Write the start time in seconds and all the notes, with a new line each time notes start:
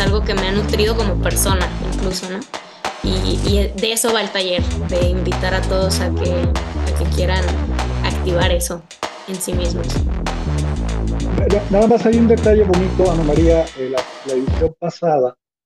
Already playing: E1
0.01 closed hi-hat
0.07 kick, closed hi-hat
0.38 clap, closed hi-hat
0.56 D2
0.69 closed hi-hat, shaker
0.86 A1, closed hi-hat
0.99 closed hi-hat
1.30 A1, closed hi-hat
1.49 kick
1.61 clap, closed hi-hat
1.80 G1
1.92 closed hi-hat, shaker
1.98 closed hi-hat
2.03 closed hi-hat
2.11 snare, closed hi-hat
2.13 closed hi-hat
2.19 closed hi-hat
2.23 closed hi-hat
2.42 closed hi-hat
2.54 clap, closed hi-hat
2.85 clap, closed hi-hat
3.03 G1
3.16 closed hi-hat, shaker
3.21 shaker
3.25 shaker
3.30 shaker
3.35 closed hi-hat, shaker
3.37 closed hi-hat, shaker
3.41 closed hi-hat, shaker
3.44 B1, kick, closed hi-hat, shaker
3.53 closed hi-hat
3.78 closed hi-hat
4.09 clap, closed hi-hat
4.40 closed hi-hat, shaker
4.58 E2, kick, snare
4.71 closed hi-hat
4.89 B1, closed hi-hat
4.95 closed hi-hat
5.01 kick, closed hi-hat
5.32 clap, closed hi-hat
5.51 A1
5.63 closed hi-hat, shaker
5.82 E2, closed hi-hat
5.94 closed hi-hat
6.25 E2, closed hi-hat
6.43 kick
6.56 clap, closed hi-hat
6.74 D2
6.87 closed hi-hat, shaker
7.05 snare
7.18 closed hi-hat
7.36 closed hi-hat
7.42 closed hi-hat
7.48 clap, closed hi-hat
7.67 B1
7.79 clap, closed hi-hat
8.10 D2, closed hi-hat, shaker
8.29 closed hi-hat
8.41 E1, kick, closed hi-hat
8.91 closed hi-hat
9.03 clap, closed hi-hat
9.34 closed hi-hat, shaker
9.52 A1, kick, snare
9.65 closed hi-hat
9.83 E1, closed hi-hat
9.90 closed hi-hat
9.96 kick, closed hi-hat
10.27 clap, closed hi-hat
10.45 D2
10.58 closed hi-hat, shaker
10.76 A1, closed hi-hat
10.89 closed hi-hat
11.07 closed hi-hat
11.20 A1, closed hi-hat
11.38 kick
11.51 clap, closed hi-hat
11.69 E1
11.82 closed hi-hat, shaker
12.00 snare
12.12 E2, closed hi-hat
12.37 closed hi-hat
12.43 kick, closed hi-hat
12.74 B1, clap, closed hi-hat
13.05 E1, closed hi-hat, shaker
13.08 closed hi-hat
13.11 closed hi-hat
13.15 closed hi-hat
13.21 snare, closed hi-hat
13.24 closed hi-hat
13.27 closed hi-hat
13.30 closed hi-hat
13.33 closed hi-hat
13.36 B1, kick, closed hi-hat, crash
13.41 closed hi-hat
13.45 closed hi-hat
13.50 closed hi-hat
13.67 closed hi-hat
13.98 clap, closed hi-hat
14.29 closed hi-hat, shaker
14.47 E2, kick, snare
14.50 snare
14.53 snare
14.57 snare